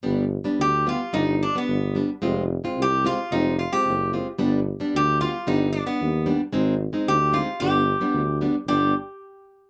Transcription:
<<
  \new Staff \with { instrumentName = "Resonator guitar played with a steel bar" } { \time 2/4 \tempo 4 = 111 r4 g'8 f'8 | ees'8 d'16 b8. r8 | r4 g'8 f'8 | ees'8 f'16 g'8. r8 |
r4 g'8 f'8 | ees'8 d'16 b8. r8 | r4 g'8 f'8 | g'4. r8 |
g'8 r4. | }
  \new Staff \with { instrumentName = "Nylon-string guitar" } { \time 2/4 <g b d'>8 r16 <g b d'>16 r8 <g b f'>16 r16 | <g b d'>8 r16 <g b d'>16 r8 <g b d'>16 r16 | <aes c' f'>8 r16 <aes c' f'>16 r8 <aes c' f'>16 r16 | <aes c' f'>8 r16 <aes c' f'>16 r8 <aes c' f'>16 r16 |
<g b d'>8 r16 <g b d'>16 r8 <g b f'>16 r16 | <g b d'>8 r16 <g b d'>16 r8 <g b d'>16 r16 | <aes c' ees'>8 r16 <aes c' ees'>16 r8 <aes c' ees'>16 r16 | <g b d'>8 r16 <g b d'>16 r8 <g b d'>16 r16 |
<g b d'>8 r4. | }
  \new Staff \with { instrumentName = "Tuba" } { \clef bass \time 2/4 g,,4 d,4 | g,,4 g,,4 | f,,4 c,4 | f,,4 fis,,4 |
g,,4 d,4 | g,,4 ees,4 | aes,,4 d,4 | g,,4 d,4 |
g,,8 r4. | }
>>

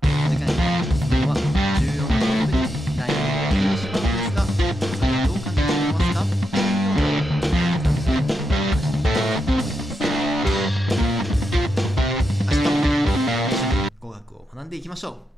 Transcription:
<<
  \new Staff \with { instrumentName = "Distorted electric guitar" } { \clef bass \time 4/4 \key g \major \tempo 4 = 138 <d, d>8 d,16 d,16 d,16 <f, f>8 d,16 d,16 d,16 <c c'>16 d,8 d,16 <g, g>8 | d,16 d,16 d,16 <a, a>8. d,16 <c c'>16 d,16 d,16 d,16 r16 <d, d>4 | <g, g>8 g,16 g,16 g,16 <bes, bes>8 g,16 g,16 g,16 <f f'>16 g,8 g,16 <c c'>8 | g,16 g,16 g,16 <d d'>8. g,16 <f f'>16 g,16 g,16 g,16 r16 <g, g>4 |
<d, d>8 d,16 d,16 d,16 <f, f>8 d,16 d,16 d,16 <c c'>16 d,8 d,16 <g, g>8 | d,16 d,16 d,16 <a, a>8. d,16 <c c'>16 d,16 d,16 d,16 r16 <d, d>4 | <g, g>8 g,16 g,16 g,16 <bes, bes>8 g,16 g,16 g,16 <f f'>16 g,8 g,16 <c c'>8 | g,16 g,16 g,16 <d d'>8. <d d'>8 <g, g>16 <c c'>16 <bes, bes>8 <c c'>8 <g, g>8 | }
  \new DrumStaff \with { instrumentName = "Drums" } \drummode { \time 4/4 <hho bd>4 <hho sn>16 bd8 sn16 <hho bd>8 bd8 <hho sn>8 bd8 | <hho bd>8. bd16 <hho sn>8. <bd sn>16 hho4 <hho sn>4 | <cymc bd>4 <hho sn>16 bd8. <hho bd>8 bd8 <hho sn>8 bd8 | <hho bd>8. bd16 <hho sn>8. <bd sn>16 hho4 <hho sn>4 |
<cymc bd>4 <hho sn>16 bd8. <hho bd>8 bd8 <hho sn>8 bd8 | <hho bd>8. bd16 <hho sn>8. bd16 hho4 <hho sn>4 | <cymc bd>4 <hho sn>16 bd8 sn16 <hho bd>8 bd8 <hho sn>8 bd8 | <hho bd>8. bd16 <hho sn>8 bd8 <hho bd>4 <hho sn>8 bd8 | }
>>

